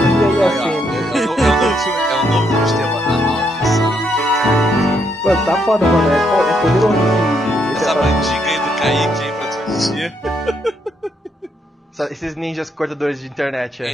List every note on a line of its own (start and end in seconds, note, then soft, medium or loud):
0.00 0.23 E1 medium
0.00 0.23 E2 medium
0.00 0.23 C#3 medium
0.00 0.23 E3 medium
0.00 0.23 A3 medium
0.00 0.80 A3 medium
0.00 0.23 C#4 medium
0.00 0.80 C#4 medium
0.00 0.23 E4 medium
0.00 0.52 E4 medium
0.00 0.23 E4 medium
0.00 0.27 A5 loud
0.28 1.07 C#6 medium
0.83 1.07 A1 medium
0.83 1.07 A2 medium
0.83 1.07 C#3 soft
0.83 1.07 E3 soft
0.83 1.07 A3 soft
0.83 1.07 A3 medium
0.83 1.07 C#4 soft
0.83 1.07 E4 medium
0.87 1.11 F#4 medium
1.14 1.39 E4 medium
1.38 1.62 D2 medium
1.38 1.63 D2 loud
1.38 1.62 D3 medium
1.38 1.62 F#3 medium
1.38 1.63 A3 medium
1.38 1.63 D4 medium
1.38 2.23 D4 medium
1.38 1.63 F#4 medium
1.38 1.68 F#4 medium
1.38 1.69 A4 loud
1.38 2.53 B5 loud
1.70 1.82 F#4 medium
1.97 2.22 E4 medium
2.22 2.46 A1 medium
2.22 2.46 A1 loud
2.22 2.46 A2 medium
2.22 2.46 D3 medium
2.22 2.46 F#3 medium
2.22 2.46 A3 medium
2.22 2.46 D4 medium
2.22 2.36 D4 medium
2.22 2.46 F#4 medium
2.50 2.74 A1 medium
2.50 2.74 A1 loud
2.50 2.74 A2 medium
2.50 2.73 C#3 medium
2.50 3.57 E3 medium
2.50 2.73 A3 medium
2.50 2.74 B3 medium
2.50 2.74 C#4 medium
2.50 2.64 C#4 medium
2.50 2.74 E4 medium
2.50 2.74 A4 medium
2.50 3.64 A5 loud
2.81 2.93 B3 medium
3.06 3.29 E1 medium
3.06 3.29 E2 medium
3.06 3.29 C#3 medium
3.06 3.29 A3 soft
3.06 3.35 A3 medium
3.06 3.29 B3 soft
3.06 3.29 B3 medium
3.06 3.29 C#4 medium
3.06 3.29 E4 medium
3.06 3.29 A4 medium
3.35 3.60 B3 medium
3.61 3.84 A1 loud
3.61 3.85 A1 medium
3.61 3.85 A2 medium
3.61 3.85 D3 medium
3.61 3.85 F#3 medium
3.61 3.85 A3 medium
3.61 3.84 D4 medium
3.61 3.84 E4 medium
3.61 3.85 E4 medium
3.61 3.88 E4 medium
3.61 3.84 F#4 medium
3.61 4.72 B5 loud
3.90 3.93 F#4 medium
3.97 4.03 E4 medium
4.03 4.16 F#4 medium
4.17 4.95 D4 medium
4.17 4.95 F#4 medium
4.17 4.95 A4 medium
4.44 4.67 A1 loud
4.44 4.67 A1 medium
4.44 4.67 A2 medium
4.44 4.67 D3 medium
4.44 4.67 F#3 medium
4.44 4.67 A3 medium
4.44 4.67 D4 medium
4.44 4.67 E4 medium
4.44 4.67 F#4 medium
4.71 4.94 G1 medium
4.71 4.94 G1 loud
4.71 4.94 G2 medium
4.71 4.94 D3 medium
4.71 4.94 G3 medium
4.71 4.94 A#3 medium
4.71 4.94 D4 medium
4.71 4.94 G4 medium
4.71 5.80 A#5 loud
5.26 5.49 D2 medium
5.26 5.49 D3 medium
5.26 5.49 G3 soft
5.26 5.49 A#3 medium
5.26 5.49 A#3 soft
5.26 5.49 D4 medium
5.26 5.53 F#4 loud
5.26 5.49 G4 medium
5.54 5.66 G4 loud
5.80 6.04 E2 medium
5.80 6.04 E2 loud
5.80 6.04 D3 medium
5.80 6.04 E3 medium
5.80 6.04 G#3 medium
5.80 6.87 G#3 medium
5.80 6.04 B3 medium
5.80 6.87 B3 medium
5.80 6.04 D4 medium
5.80 6.04 E4 medium
5.80 6.08 E4 loud
5.80 6.91 G#5 loud
6.11 6.23 G#4 loud
6.38 6.62 F#4 medium
6.62 6.85 B1 loud
6.62 6.86 B1 medium
6.62 6.86 B2 medium
6.62 6.85 D3 medium
6.62 6.85 G#3 medium
6.62 6.86 G#3 medium
6.62 6.86 B3 medium
6.62 6.86 D4 medium
6.62 6.86 E4 medium
6.62 6.77 E4 medium
6.89 7.13 A1 medium
6.89 7.13 A1 loud
6.89 7.13 A2 medium
6.89 7.13 D3 medium
6.89 7.13 F#3 medium
6.89 7.69 F#3 medium
6.89 7.13 A3 medium
6.89 7.14 A3 medium
6.89 7.70 A3 medium
6.89 7.14 D4 medium
6.89 7.43 D4 medium
6.89 7.13 F#4 medium
6.89 7.14 F#4 medium
6.89 7.44 F#5 medium
7.44 7.68 A1 medium
7.44 7.68 A2 medium
7.44 7.68 C#3 medium
7.44 7.68 F#3 soft
7.44 7.68 A3 soft
7.44 7.69 A3 soft
7.44 7.68 C#4 soft
7.44 7.68 E4 medium
7.44 7.69 F#4 medium
7.44 7.96 A5 medium
7.73 9.91 F#3 medium
7.73 9.91 A3 medium
7.73 9.64 D4 medium
8.00 8.24 D2 medium
8.00 8.24 D3 medium
8.00 8.23 F#3 medium
8.00 8.24 A3 medium
8.00 8.24 D4 medium
8.00 8.24 F#4 medium
8.00 9.07 A5 loud
8.83 9.06 A1 medium
8.83 9.06 A2 medium
8.83 9.06 D3 medium
8.83 9.06 F#3 medium
8.83 9.06 A3 medium
8.83 9.07 D4 medium
8.83 9.06 F#4 medium
8.83 9.07 F#4 medium
9.11 9.23 F#5 medium
9.40 9.52 G5 medium
9.67 9.90 A1 medium
9.67 9.90 A2 medium
9.67 9.90 C#3 medium
9.67 9.90 G3 soft
9.67 9.90 A3 soft
9.67 9.91 A3 soft
9.67 9.91 C#4 soft
9.67 9.90 E4 medium
9.67 9.91 G4 medium
9.67 10.19 F#5 medium
10.23 10.46 D2 medium
10.23 10.46 D2 soft
10.23 10.46 A3 soft
10.23 10.46 A3 medium
10.23 10.46 D4 medium
10.23 10.49 D4 medium
10.23 10.46 D4 soft
10.23 10.46 F#4 medium
10.23 10.49 F#5 medium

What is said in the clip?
Sorria e acende. é, é o, no- é o novo filme, é o novo filme de terror. A maldição de Kaique. Mano, tá foda, mano. É, fo- é poderoso esse, esse Essa assassino. mandiga aí do Kaique aí pra cima de ti. Esses ninjas cortadores de internet, é.